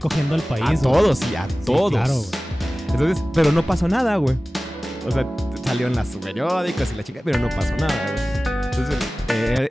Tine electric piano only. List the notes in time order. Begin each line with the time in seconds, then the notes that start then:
Already playing: E2 G3 B3 D4 F#4
0.12 G4 E5
0.30 F#4 D5
0.39 E4 C#5
0.58 D4 B4
0.66 E2 G3 B3 C#4 E4
2.61 E2 G3 B3 C#4 E4
2.88 D2 F#3 A3 C#4 E4
4.56 E4 C#5
4.74 D4 B4
4.84 C#4 A4
5.02 A3 F#4
5.10 F#3 A3 C#4 E4
6.22 B4
6.50 C#4 A4
6.68 A3 F#4
7.33 D3 G3 B3 F#4